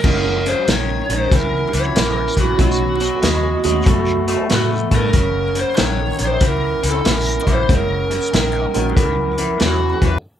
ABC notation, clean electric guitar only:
X:1
M:4/4
L:1/8
Q:"Swing" 1/4=94
K:F#mix
V:1 name="Clean electric guitar" clef=bass
[F,,C,] [F,,C,] [F,,D,] [F,,D,] [F,,E,] [F,,E,] [F,,E,] [F,,E,] | [B,,F,] [B,,F,] [B,,G,] [B,,G,] [B,,=A,] [B,,A,] [B,,A,] [B,,A,] | [F,,C,] [F,,C,] [F,,D,] [F,,D,] [F,,E,] [F,,E,] [F,,E,] [F,,E,] | [F,,C,] [F,,C,] [F,,D,] [F,,D,] [F,,E,] [F,,E,] [F,,E,] [F,,E,] |]